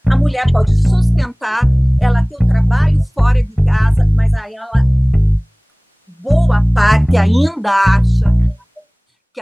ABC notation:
X:1
M:4/4
L:1/16
Q:"Swing 16ths" 1/4=77
K:Bbmix
V:1 name="Fingered electric bass" clef=bass
B,,, z F,,, A,,, B,,,2 z2 C,,2 B,,, z B,,,2 G,,, z | A,,, z G,,, A,,, A,,,2 z2 C,,2 A,,, z4 z | B,,,3 D,, F,,2 z2 B,,,2 B,,, z4 z |]